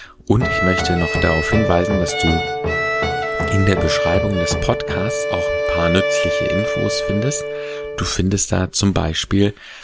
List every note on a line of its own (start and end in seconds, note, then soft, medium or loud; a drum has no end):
0.40 4.87 D3 medium
0.40 0.80 E5 medium
0.40 frame drum medium
0.78 0.97 F#5 medium
0.78 frame drum medium
0.97 1.56 E5 medium
0.97 frame drum soft
1.15 frame drum medium
1.52 2.09 D5 medium
1.52 frame drum medium
1.90 frame drum medium
2.09 2.48 F#5 medium
2.09 frame drum soft
2.27 frame drum medium
2.64 3.04 E5 medium
2.64 frame drum medium
3.02 3.24 F#5 medium
3.02 frame drum medium
3.21 3.77 E5 medium
3.21 frame drum soft
3.39 frame drum medium
3.77 4.29 D5 medium
3.77 frame drum medium
3.96 frame drum soft
4.14 frame drum medium
4.32 4.71 D5 medium
4.51 frame drum medium
4.87 7.90 D3 medium
4.87 7.87 D5 medium
4.87 frame drum medium